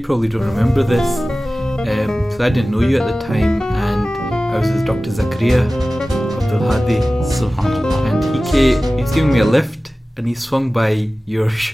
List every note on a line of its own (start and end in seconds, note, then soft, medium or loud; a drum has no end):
0.38 0.67 F2 medium
0.38 0.56 G3 medium
0.55 0.86 A#3 medium
0.69 0.98 G#2 medium
0.87 1.27 F3 soft
0.87 1.26 A#3 medium
0.87 1.27 C4 soft
0.87 1.27 G4 medium
0.98 1.28 F2 medium
0.98 1.18 F4 medium
1.16 1.28 D#4 medium
1.29 1.46 C#2 medium
1.29 1.47 C#4 medium
1.46 1.77 C4 medium
1.46 muted upright bass stroke soft
1.58 1.88 C2 medium
1.78 1.83 A#3 medium
1.88 2.18 D#2 medium
1.88 2.07 C4 medium
2.08 2.36 G#3 medium
2.19 2.37 G#2 medium
2.37 muted upright bass stroke soft
2.49 2.78 G2 medium
2.49 2.66 D#3 soft
2.49 2.66 G#3 soft
2.49 2.66 C4 soft
2.49 2.67 F4 soft
2.78 3.08 F2 medium
2.78 2.89 G3 medium
3.00 3.27 A#3 medium
3.09 3.39 D#2 medium
3.28 3.38 D3 medium
3.28 3.38 A3 soft
3.28 3.38 C4 soft
3.28 3.39 F#4 medium
3.39 3.57 D2 medium
3.39 3.58 E4 medium
3.59 3.82 F#4 medium
3.59 muted upright bass stroke soft
3.70 3.99 A1 medium
3.81 4.06 G#4 medium
3.99 4.29 G1 medium
4.04 4.30 G4 medium
4.18 4.29 F3 soft
4.18 4.29 A#3 soft
4.18 4.29 C#4 soft
4.18 4.29 G4 soft
4.30 4.58 A#1 medium
4.30 4.58 F4 medium
4.59 4.89 C2 medium
4.59 5.06 E4 medium
4.89 5.18 G2 medium
4.89 5.20 E3 soft
4.89 5.20 A#3 soft
4.89 5.20 C4 soft
4.89 5.20 G4 soft
5.19 5.49 F2 medium
5.19 5.37 C3 medium
5.19 5.38 C4 medium
5.19 brush sweep soft
5.19 kick soft
5.19 snare soft
5.40 5.71 G#2 medium
5.40 5.72 G#3 medium
5.49 5.79 D#2 medium
5.49 kick soft
5.49 snare medium
5.49 hi-hat pedal medium
5.68 5.99 C3 medium
5.68 5.99 C4 medium
5.68 snare soft
5.79 6.09 F2 medium
5.79 brush sweep soft
5.79 kick soft
5.79 snare soft
5.89 snare soft
5.99 6.05 C#3 medium
5.99 6.04 C#4 medium
5.99 snare soft
6.09 6.39 G2 medium
6.09 6.41 C3 medium
6.09 6.27 F3 soft
6.09 6.27 G#3 soft
6.09 6.41 C4 medium
6.09 6.27 D#4 soft
6.09 6.27 G4 medium
6.09 kick soft
6.09 snare soft
6.09 hi-hat pedal soft
6.29 snare soft
6.39 6.69 G#2 medium
6.39 6.59 A#2 medium
6.39 6.61 A#3 medium
6.39 brush sweep soft
6.39 kick soft
6.39 snare soft
6.58 7.49 B2 medium
6.58 6.69 D#3 medium
6.58 6.70 G#3 medium
6.58 7.50 B3 medium
6.58 6.70 B3 soft
6.58 6.70 F#4 medium
6.69 6.99 D#2 medium
6.69 kick soft
6.69 snare medium
6.69 hi-hat pedal soft
6.88 snare soft
7.00 7.30 C#2 medium
7.00 brush sweep soft
7.00 kick soft
7.00 snare soft
7.20 7.30 D#3 medium
7.20 7.30 B3 soft
7.20 7.30 C#4 medium
7.20 7.30 D#4 medium
7.29 7.59 B1 medium
7.29 kick soft
7.29 snare soft
7.29 hi-hat pedal soft
7.59 7.78 A#1 medium
7.59 7.79 D#3 medium
7.59 brush sweep soft
7.59 kick soft
7.59 snare soft
7.64 7.80 D#4 medium
7.80 8.13 C3 medium
7.80 8.13 C4 medium
7.80 muted upright bass stroke soft
7.89 8.08 G#1 medium
7.89 kick soft
7.89 snare soft
7.89 hi-hat pedal medium
8.11 8.43 D#3 medium
8.11 8.49 F3 medium
8.11 8.49 C4 soft
8.11 8.42 D#4 medium
8.11 8.50 D#4 medium
8.11 8.50 G4 medium
8.21 8.50 G1 medium
8.21 brush sweep soft
8.21 kick soft
8.21 snare soft
8.41 8.52 F3 medium
8.41 8.52 F4 medium
8.50 8.80 F1 medium
8.50 8.80 D#4 medium
8.50 kick soft
8.50 snare soft
8.50 hi-hat pedal soft
8.54 8.81 D#3 medium
8.70 snare soft
8.81 9.11 G#1 medium
8.81 9.05 B2 medium
8.81 9.03 B3 medium
8.81 brush sweep soft
8.81 kick soft
8.81 snare soft
9.01 9.52 C#3 medium
9.01 9.52 C#4 medium
9.11 9.41 B1 medium
9.11 kick soft
9.11 snare soft
9.11 hi-hat pedal soft
9.30 9.52 F3 medium
9.30 9.52 B3 soft
9.30 9.52 D#4 soft
9.30 9.52 A#4 medium
9.30 snare soft
9.41 9.52 C#2 medium
9.41 brush sweep soft
9.41 kick soft
9.41 snare soft